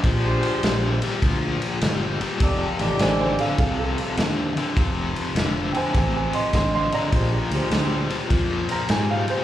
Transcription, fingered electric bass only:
X:1
M:4/4
L:1/8
Q:"Swing" 1/4=102
K:Fmix
V:1 name="Fingered electric bass" clef=bass
B,,,2 B,,,2 D,,2 G,,,2 | F,,, A,,, A,,,2 C,,2 E,,2 | F,,,2 F,,,2 A,,,2 A,,,2 | B,,, D,, D,,2 F,,2 _A,,2 |]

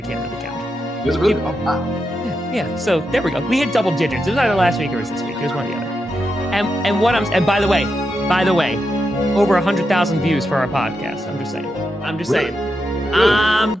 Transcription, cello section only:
X:1
M:3/4
L:1/8
Q:1/4=118
K:Bbm
V:1 name="Cello section" clef=bass
B,,2 B,,2 E,,2 | F,,2 F,,2 F,,2 | B,,2 B,,2 F,,2 | B,,2 B,,2 B,,2 |
[K:Db] G,,2 G,,2 A,,2 | D,,2 D,,2 D,,2 | D,,2 D,,2 G,,2 | A,,2 A,,2 A,,2 |
F A B A F2 |]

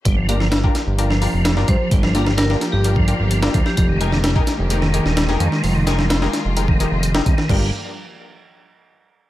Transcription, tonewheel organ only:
X:1
M:4/4
L:1/16
Q:1/4=129
K:Gphr
V:1 name="Tonewheel organ" clef=bass
G, F, B, F, D z4 F,4 z F,2 | G, F, B, F, D z4 F,4 z F,2 | F, E, A, E, C z4 E,4 z E,2 | F, E, A, E, C z4 E,4 z E,2 |
G,2 z12 z2 |]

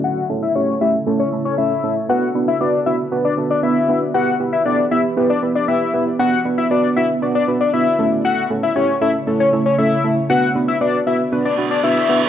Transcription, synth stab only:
X:1
M:4/4
L:1/8
Q:1/4=117
K:Bm
V:1 name="Synth stab"
[A,CEA] [A,CEA] [A,CEG] [A,CEG] [A,CEA] [A,CEA] [A,CEA] [A,CEA] | [B,DFB] [B,DFB] [B,DFB] [B,DFB] [B,DFB] [B,DFA] [B,DFB] [B,DFB] | [B,EGB] [B,EGB] [B,EGA] [B,EGB] [B,EGB] [B,EGB] [B,EGB] [B,EGB] | [B,DFB] [B,DFB] [B,DFB] [B,DFB] [B,DFd] [B,DFB] [B,DFB] [A,CEA]- |
[A,CEA] [A,CEA] [A,CEG] [A,CEA] [A,CEA] [A,CEA] [A,CEA] [A,CEA] | [B,DFB] [B,DFB] [B,DFB] [B,DFB] [B,DFB] [B,DFB] [B,DFB] [B,DFB] |]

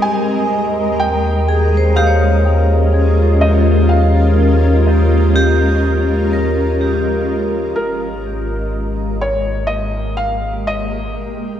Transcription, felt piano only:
X:1
M:4/4
L:1/8
Q:1/4=62
K:Ebmix
V:1 name="Felt piano"
a2 g2 f3 e | f6- f z | B3 d e f e2 |]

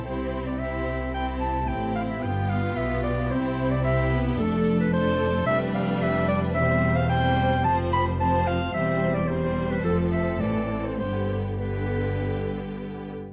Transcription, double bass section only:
X:1
M:4/4
L:1/8
Q:1/4=110
K:C
V:1 name="Double bass section" clef=bass
C,,6 A,,,2 | G,,,2 B,,,2 C,,4 | F,,,4 F,,,4 | E,,,4 F,,,4 |
E,,,4 F,,,2 A,,,2 | G,,,6- G,,, z |]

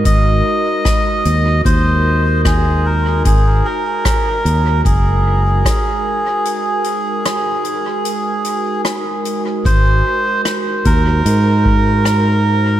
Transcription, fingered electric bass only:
X:1
M:4/4
L:1/8
Q:"Swing 16ths" 1/4=75
K:Abmix
V:1 name="Fingered electric bass" clef=bass
A,,, z2 E,, E,,4 | A,,, z2 E,, G,,,2 z2 | z8 | A,,, z2 E,, A,,4 |]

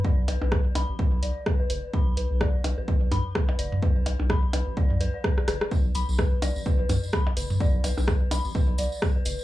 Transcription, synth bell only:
X:1
M:4/4
L:1/16
Q:"Swing 16ths" 1/4=127
K:Bm
V:1 name="Synth bell"
d z B B B z b z B z d z B B B z | b z B z d z B B B z b z B z d z | B B B z b z B z d z B d B z B z | B z b z B z d z B B B z b z B z |
d z B B B z b z B z d z B B B z |]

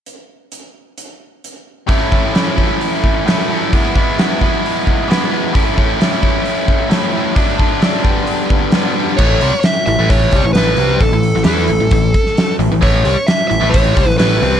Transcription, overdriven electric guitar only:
X:1
M:4/4
L:1/16
Q:1/4=132
K:Amix
V:1 name="Overdriven electric guitar" clef=bass
z16 | [A,,E,A,CE]2 [A,CE]2 [E,A,CE]2 [A,CE]6 [A,,E,A,CE]2 [A,CE]2 | [E,^G,B,E]2 [G,B,E]2 [E,G,B,E]2 [G,B,E]6 [E,G,B,E]2 [G,B,E]2 | [A,,E,A,CE]2 [A,CE]2 [E,A,CE]2 [A,CE]6 [A,,E,A,CE]2 [A,CE]2 |
[D,F,A,D]2 [F,A,D]2 [D,F,A,D]2 [G,,D,G,B,D]6 [G,,D,G,B,D]2 [G,B,D]2 | [A,,E,A,]2 [=C,G,] z3 [A,,E,] [A,,E,A,]3 [C,G,] [A,,E,] [A,,E,A,]2 [C,G,=C]2 | [A,,E,] [A,,E,]2 [A,,E,] [E,B,E]2 [A,,E,] [A,,E,] [A,,E,]2 z4 [A,,E,] [A,,E,] | [A,,E,A,]2 [=C,G,] z3 [A,,E,] [A,,E,A,]3 [C,G,] [A,,E,] [A,,E,A,]2 [C,G,=C]2 |]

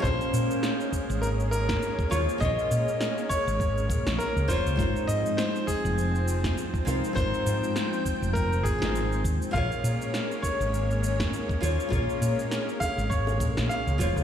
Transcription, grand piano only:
X:1
M:4/4
L:1/16
Q:"Swing 16ths" 1/4=101
K:Bbdor
V:1 name="Grand piano"
c8 B2 B4 d2 | e6 d6 B2 c2- | c2 e2 c2 A6 z4 | c8 B2 A4 z2 |
f6 d8 z2 | z6 f2 d4 f3 z |]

